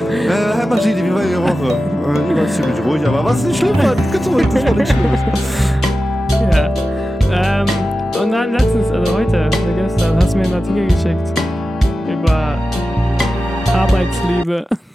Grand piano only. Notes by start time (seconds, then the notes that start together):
Already playing: F2 C#3 E3 C#4 E4
0.06 C#3
0.29 A3
0.52 E3
0.75 E4
0.99 E3
1.21 F2
1.44 D3
1.69 F3
1.91 D3
2.15 A3
2.38 F3
2.61 D4
2.84 F3
3.07 C2
3.30 G2
3.52 C3
3.74 G2
3.97 E3
4.22 C3
4.44 G3
4.69 C3
4.92 C3
5.37 G3
5.84 G4
6.30 G3
6.75 E4
7.21 G3
7.68 E4
8.16 G3
8.61 A3
9.06 E4
9.52 A3
9.98 E4
10.45 A3
10.90 E4
11.36 A3
11.82 E4
12.29 A#3
12.75 F4
13.21 A#3
13.68 F4
14.13 A#3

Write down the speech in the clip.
Herr Magidi, wie war Ihre Woche? Äh, die war ziemlich ruhig, aber was nicht schlimm war, ganz ruhig, das war nichts Schlimmes. Ja. Ähm, und dann letztens, also heute, ne, gestern, hast du mir einen Artikel geschickt über Arbeitsliebe.